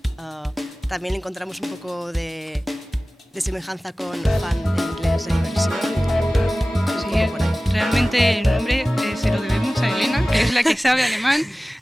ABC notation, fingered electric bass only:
X:1
M:4/4
L:1/16
Q:1/4=114
K:F#mix
V:1 name="Fingered electric bass" clef=bass
z16 | z16 | F,,, z2 F,, z2 E,, z E,, z F,, z2 F,,, E,,, ^E,,, | F,,, z2 F,, z2 E,, z E,, z F,, z F,,, z F,, z |
B,,, z2 B,, z2 =A,, z A,, z B,, z2 B,,, =A,,, ^A,,, |]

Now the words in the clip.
Ah, también encontramos un poco de, de semejanza con fan en inglés de diversión y un poco por ahí. Realmente el nombre eh, se lo debemos a Elena, que es la que sabe alemán.